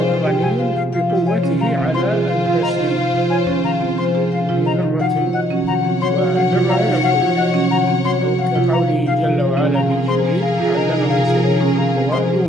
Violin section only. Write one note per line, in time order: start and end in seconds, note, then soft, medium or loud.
0.00 0.72 F4 loud
0.00 0.71 C5 loud
0.93 4.79 F4 medium
0.93 4.79 C5 medium
5.00 8.86 C#5 medium
5.00 8.86 F#5 medium
9.06 12.46 G#4 medium
9.06 12.46 A#4 medium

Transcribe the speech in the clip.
غني بقوته على الكسب بذي مرة والمرة هي القوة. كقوله جل وعلا في جبريل علمه شديد القوى ذو